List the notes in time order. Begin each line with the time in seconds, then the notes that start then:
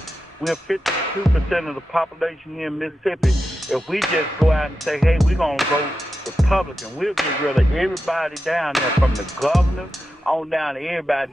0.08 closed hi-hat
0.47 closed hi-hat
0.86 clap, closed hi-hat
1.26 kick
3.23 kick, closed hi-hat, crash
3.63 closed hi-hat
4.02 clap, closed hi-hat
4.42 kick
4.81 closed hi-hat
5.03 kick
5.20 kick, closed hi-hat
5.60 clap, closed hi-hat
6.00 closed hi-hat
6.13 closed hi-hat
6.26 closed hi-hat
6.39 kick, closed hi-hat
6.78 closed hi-hat
7.18 clap, closed hi-hat
7.57 kick
7.97 closed hi-hat
8.37 closed hi-hat
8.76 clap, closed hi-hat
8.97 kick
9.15 closed hi-hat
9.29 closed hi-hat
9.42 closed hi-hat
9.55 kick, closed hi-hat
9.94 closed hi-hat